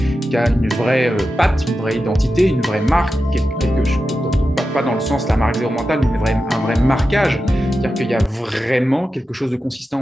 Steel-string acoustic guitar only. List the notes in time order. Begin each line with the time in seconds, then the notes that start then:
Already playing: C3
0.70 A3 D4 E4
1.67 A3
3.61 C3
4.57 A3 D4 E4
5.54 A3
7.48 F3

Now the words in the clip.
qui a une vraie euh, patte, une vraie identité, une vraie marque, quelque, pas, dans le sens de la marque zéro mentale, mais un vrai marquage. C'est-à-dire qu'il y a vraiment quelque chose de consistant.